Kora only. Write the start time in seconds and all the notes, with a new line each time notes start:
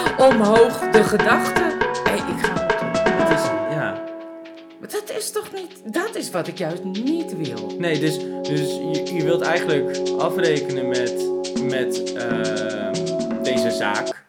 Already playing: F#4 B4 C#5
0.06 A4
0.20 C#4
0.56 E5
0.81 F#4
0.94 F#4
1.20 F#4
1.32 F#4
1.45 C#5
1.56 F#4
1.81 B4
2.06 A4
2.19 C#4
2.56 E5
2.81 C#5
2.94 E5
3.06 F#4
3.19 E4
3.31 A4
3.44 C#5